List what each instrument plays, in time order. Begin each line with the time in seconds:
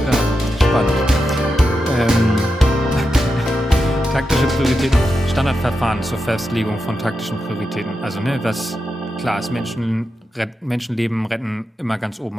Already playing: tonewheel organ G3 A3 D4
0.12 fingered electric bass A1, grand piano A3 D4 F4 G4 B4, snare, clap, ride, tambourine
0.18 grand piano C5
0.40 snare, ride, tambourine
0.50 snare
0.60 fingered electric bass A#1, grand piano A#2 A#3 D4 F4 G4 C5, tonewheel organ G3 C4 D4, kick, ride, tambourine
0.79 tonewheel organ D#5
0.87 fingered electric bass C2, tonewheel organ G4 C5 E5, ride, tambourine
1.09 fingered electric bass D2, grand piano A#3 D4 F4 G4 D5, kick, snare, clap, ride, tambourine
1.36 tonewheel organ G3 C4 D4 D5, grand piano A#3 D4 F4 G4 D5, ride, tambourine
1.52 tonewheel organ B4
1.56 fingered electric bass E2, grand piano A#3 D4 F4 G4 A4, tonewheel organ F4 G4 C5, kick, ride, tambourine
1.86 ride, tambourine
2.09 fingered electric bass F2, grand piano A#3 D4 F4 G4 B4, snare, clap, ride, tambourine
2.15 grand piano C5
2.38 snare, ride, tambourine
2.59 fingered electric bass C2, grand piano C3 A#3 C4 E4 G4 C5, tonewheel organ E3 A#3 D4 E4 G4 A#4, kick, ride, tambourine
2.91 fingered electric bass D2, ride, tambourine
3.14 fingered electric bass A#1, grand piano A#3 C4 E4 G4 D5, kick, snare, clap, ride, tambourine
3.46 grand piano A#3 C4 E4 G4 C5 E5, ride, tambourine
3.70 fingered electric bass G1, tonewheel organ E3 A#3 D4, grand piano A#3 C4 E4 G4 A#4 G5, kick, ride, tambourine
4.04 grand piano A#5, ride, tambourine
4.30 fingered electric bass E1, grand piano A#3 C4 E4 G4 B4 A#5, snare, clap, tambourine
4.36 grand piano C5
4.48 snare
4.65 snare, tambourine
4.79 snare
4.91 fingered electric bass F1, grand piano F2 A3 F4 G4 D5, tonewheel organ F3 A3 D4 G4, kick, clap, open hi-hat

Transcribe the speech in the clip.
Ja, spannend. Ähm, Taktische Prioritäten, Standardverfahren zur Festlegung von taktischen Prioritäten. Also, ne, was klar ist, Menschen, ret, Menschenleben retten immer ganz oben.